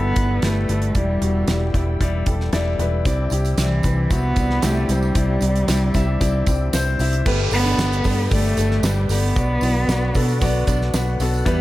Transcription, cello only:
Already playing: B3
0.44 A3
0.96 G3
3.60 E3
4.12 B3
4.64 A3
4.90 G3
7.53 B3
8.32 A3
8.85 G3
9.11 B3

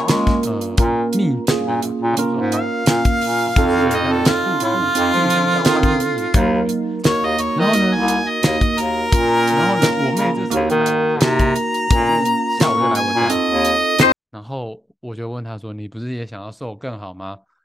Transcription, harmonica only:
Already playing: C#5
2.54 F5
3.95 D#5
4.12 A4
4.28 F4
4.64 F4
7.07 C#5
7.25 D#5
7.41 C#5
7.60 D#5
7.95 G#5
8.29 D#5
8.80 A#4
11.24 A#5
12.62 C#6
12.96 G#5
13.32 D#5

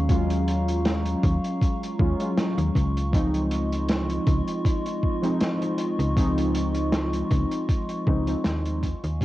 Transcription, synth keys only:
Already playing: F#3 G#3 C#4 F4
0.08 F#3 G#3 C#4 F4
1.99 F#3 G#3 C#4 F4
2.19 F#3 G#3 C#4 F4
3.12 F3 G#3 C4 D#4
5.22 F3 G#3 C4 D#4
6.16 F3 G#3 C4 D#4
8.06 F3 G#3 C4 D#4
8.27 F3 G#3 C4 D#4
9.20 F#3 G#3

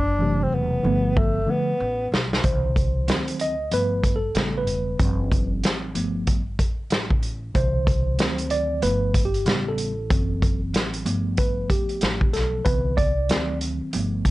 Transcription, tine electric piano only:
0.19 C3 E3 F#3 A3
0.83 D3 F3 A3 B3
1.46 D3 F3 A3 B3
2.43 B2 D3 E3 C5
3.07 D#3 F#3 C4
3.41 D#5
3.72 F3 A3 B3 B4
4.16 A4
4.35 C#3 G3 B3
4.58 B4
4.99 E3 F#3 C4
5.95 F3 A3 B3
7.54 B2 D3 E3 C5
8.18 D#3 F#3 C4
8.51 D5
8.82 F3 A3 B3 B4
9.25 G4
9.46 C#3 G3 B3
9.68 A4
10.10 E3 F#3 C4
11.06 F3 A3 B3
11.38 B4
11.70 G4
12.33 A4
12.65 D3 E3 B3 B4
12.97 D5
13.29 D#3 F#3 C4
13.93 F3 A3 B3

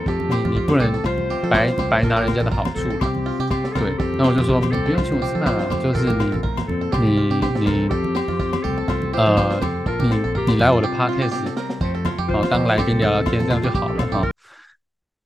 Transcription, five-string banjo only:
0.08 A4
0.32 G4
0.45 F4
0.56 F4
0.80 G4
0.94 A4
1.06 F4
1.30 G4
1.44 A4
1.54 G4
1.68 F4
1.79 G4
2.04 A4
2.17 G4
2.40 A4
2.51 A#4
2.90 A4
3.02 G4
3.26 F4
3.40 G4
3.51 G4
3.65 A4
3.75 A#4
4.00 A4
4.24 G4
4.38 F4
4.49 F4
4.73 G4
4.86 A4
4.98 F4
5.22 G4
5.35 A4
5.46 G4
5.59 F4
5.70 G4
5.95 A4
6.07 G4
6.32 A4
6.43 A#4
6.81 A4
6.92 G4
7.17 F4
7.31 G4
7.42 G4
7.55 A4
7.66 A#4
7.91 A4
8.15 G4
8.28 F4
8.40 F4
8.64 G4
8.78 A4
8.88 F4
9.13 G4
9.26 A4
9.37 G4
9.50 F4
9.62 G4
9.86 A4
10.00 G4
10.24 A4
10.35 A#4
10.73 A4
10.84 G4
11.09 F4
11.22 G4
11.31 G4
11.46 A4
11.57 A#4
11.81 C5
11.95 A4
12.06 F4
12.18 G4
12.43 F4
12.54 G4
12.79 G4
13.03 A4
13.27 F4
13.39 A4
13.64 G4
13.75 G4
13.88 A4
14.12 G4
14.23 F4

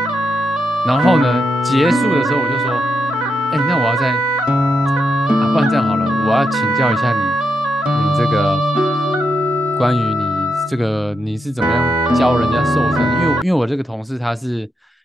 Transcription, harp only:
Already playing: A2 E3 A3 D4
1.03 B2
1.89 B3 C#4 D4
4.47 C#3
5.29 A3 E4
7.86 D3
8.75 D4 E4 F#4
11.62 E2
12.10 B2
12.56 D3
12.98 B2

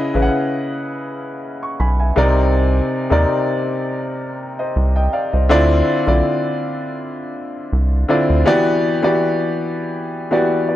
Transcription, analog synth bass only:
0.15 A1
1.80 B1
2.17 C2
3.11 D#2
4.76 C2
5.34 C2
5.51 D2
6.08 B1
7.73 C2
8.30 D2

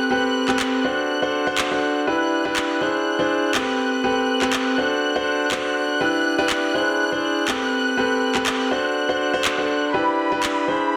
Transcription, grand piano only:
0.10 C4 G4 A4 B4
0.48 C4 G4 A4 B4
0.84 D4 F#4 A4 C5
1.22 D4 F#4 A4 C5
1.47 D4 F#4 A4 C5
1.71 D4 F#4 A4 C5
2.07 D4 E4 G4 B4
2.45 D4 E4 G4 B4
2.81 D4 E4 G#4 C5
3.19 D4 E4 G#4 C5
3.55 C4 G4 A4 B4
4.04 C4 G4 A4 B4
4.42 C4 G4 A4 B4
4.78 D4 F#4 A4 C5
5.16 D4 F#4 A4 C5
5.52 D4 F#4 A4 C5
6.01 D4 E4 G4 B4
6.38 D4 E4 G4 B4
6.74 D4 E4 G#4 C5
7.12 D4 E4 G#4 C5
7.48 C4 G4 A4 B4
7.97 C4 G4 A4 B4
8.35 C4 G4 A4 B4
8.71 D4 F#4 A4 C5
9.09 D4 F#4 A4 C5
9.33 D4 F#4 A4 C5
9.58 D4 F#4 A4 C5
9.94 D4 E4 G4 B4
10.32 D4 E4 G4 B4
10.68 D4 E4 G#4 C5

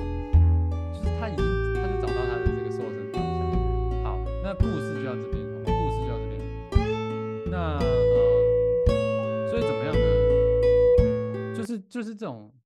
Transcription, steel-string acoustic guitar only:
Already playing: E3 D4 B4
0.00 G#4
0.34 E2
0.71 D5
1.06 G#4
1.38 A2 G4
1.75 F#4
2.07 G4
2.47 A2
2.81 C#4
3.14 F#4
3.52 A2
3.91 C#4
4.26 C#5
4.60 A2 G4
4.95 C#4
5.65 A2 A4
6.02 C#4
6.39 C#4
6.72 A2 G#4
6.89 A4
7.10 C#4
7.78 A2 B4
8.15 C#4
8.86 A2 C#5
9.23 G4
9.61 A4
9.91 A2 B4
10.30 C#4
10.63 B4
10.98 A2 C#5
11.34 G4

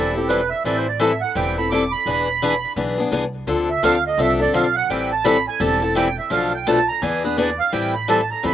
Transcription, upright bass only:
Already playing: E1
0.64 A1
1.35 E1
2.06 E1
2.76 B1
3.11 C2
3.47 D2
3.83 D2
4.18 C2
4.54 B1
4.90 A1
5.60 E1
6.31 B1
7.02 E2
7.73 A1
8.44 E2

